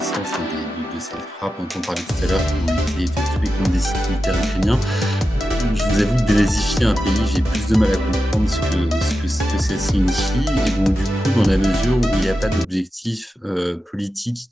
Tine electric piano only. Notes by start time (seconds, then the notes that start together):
0.04 E3 G3 B3 D4 F#4
0.23 E3 G3 B3 D4 F#4
0.53 E3 G3 B3 C4 G4
0.82 E3 G3 B3 C4 G4
1.11 E3 G3 B3 C4 G4
1.40 E3 G3 B3 C4 G4
1.70 E3 G3 B3 C4 G4